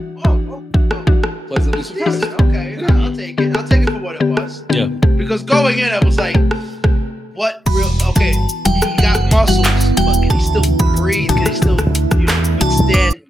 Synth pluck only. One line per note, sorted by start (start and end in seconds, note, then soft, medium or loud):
0.00 0.21 E3 medium
0.00 0.21 D4 medium
0.00 0.21 F#4 loud
0.24 0.70 E3 medium
0.24 0.70 D4 medium
0.24 0.70 F#4 medium
0.74 1.04 E3 medium
0.74 1.04 D4 medium
0.74 1.05 F#4 medium
1.07 1.19 E3 medium
1.07 1.19 D4 medium
1.07 1.19 F#4 loud
1.56 1.68 E3 medium
1.56 1.69 D4 medium
1.56 1.69 F#4 medium
2.06 2.18 E3 medium
2.06 2.18 D4 medium
2.06 2.18 F#4 medium
2.39 2.84 D3 medium
2.39 2.85 B3 medium
2.39 2.85 G4 loud
2.88 3.34 D3 medium
2.88 3.34 B3 medium
2.88 3.34 G4 medium
3.38 3.68 D3 medium
3.38 3.68 B3 medium
3.38 3.68 G4 medium
3.71 3.83 D3 medium
3.71 3.83 B3 medium
3.71 3.83 G4 loud
4.20 4.32 D3 medium
4.20 4.32 B3 medium
4.20 4.33 G4 medium
4.69 4.82 D3 medium
4.69 4.82 B3 medium
4.69 4.82 G4 medium
5.02 5.48 C3 medium
5.02 5.48 A3 medium
5.02 5.48 G4 loud
5.52 5.98 C3 medium
5.52 5.98 A3 medium
5.52 5.98 G4 medium
6.01 6.32 C3 medium
6.01 6.32 A3 medium
6.01 6.32 G4 medium
6.34 6.46 C3 medium
6.34 6.47 A3 medium
6.34 6.47 G4 loud
6.84 6.96 C3 medium
6.84 6.96 A3 medium
6.84 6.96 G4 medium
7.66 8.12 E3 medium
7.66 8.12 G3 medium
7.66 8.12 F#4 loud
8.16 8.61 E3 medium
8.16 8.61 G3 medium
8.16 8.62 F#4 medium
8.65 8.96 E3 medium
8.65 8.96 F#3 medium
8.65 8.96 G3 medium
8.98 9.10 E3 loud
8.98 9.10 G3 medium
8.98 9.11 F#4 loud
9.47 9.60 E3 medium
9.47 9.60 G3 medium
9.47 9.60 F#4 medium
9.97 10.09 E3 medium
9.97 10.09 G3 medium
9.97 10.09 F#4 medium
10.30 10.76 E3 medium
10.30 10.76 D4 medium
10.30 10.76 F#4 loud
10.79 11.25 E3 medium
10.79 11.25 D4 medium
10.79 11.25 F#4 medium
11.29 11.59 E3 medium
11.29 11.59 D4 medium
11.29 11.60 F#4 medium
11.62 11.74 E3 loud
11.62 11.74 D4 medium
11.62 11.74 F#4 loud
12.11 12.23 E3 medium
12.11 12.24 D4 medium
12.11 12.24 F#4 medium
12.61 12.73 E3 medium
12.61 12.73 D4 medium
12.61 12.73 F#4 medium
12.94 13.13 G3 medium
12.94 13.13 D4 medium
12.94 13.13 B4 loud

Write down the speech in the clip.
oh, oh well, Pleasantly it's surprised. decent. Okay, Yeah. I'll take it. I'll take it for what it was. Yeah. because going in, I was like, what real? Okay, he got muscles, but can he still breathe? Can he still, you know, withstand